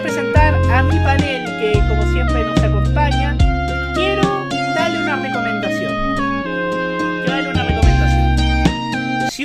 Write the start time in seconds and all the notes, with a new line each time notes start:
Already playing: A#2 G#3 C#4
0.08 C#4 A#4, closed hi-hat
0.34 F1 F3 D#4 G#4 C5, kick, closed hi-hat
0.63 C4, closed hi-hat
0.90 D#4 G#5, closed hi-hat
1.19 G5, snare, closed hi-hat
1.45 C#4 F5, closed hi-hat
1.74 C2 C3 A#3 D#4 F4, kick, closed hi-hat
2.01 closed hi-hat
2.27 D#4 D#5, snare, closed hi-hat
2.57 C2, snare, closed hi-hat
2.85 C4, closed hi-hat
3.11 C4 G5, closed hi-hat
3.39 C#2 C#3 C4 F4 F5, kick, closed hi-hat
3.68 C4, snare, closed hi-hat
3.95 D#4 D#5, closed hi-hat
4.23 C#5, snare, closed hi-hat
4.51 C#4 F5, closed hi-hat
4.78 A#2 G#3 C#4 F4
5.07 G5
5.34 D#4 F5
5.63 D#5
5.89 C#4
6.17 C#4 C#5
6.44 F3 D#4 G#4 C5
6.72 C4
6.99 D#4
7.27 F5 G5, snare
7.42 F5
7.54 C#4 D#5 G5, mid tom
7.69 floor tom
7.82 C2 C3 A#3 D#4 F4, kick, closed hi-hat, crash
8.11 closed hi-hat
8.37 D#4 G5, closed hi-hat
8.65 A#5, snare, closed hi-hat
8.92 C4 G5, closed hi-hat
9.20 C4, closed hi-hat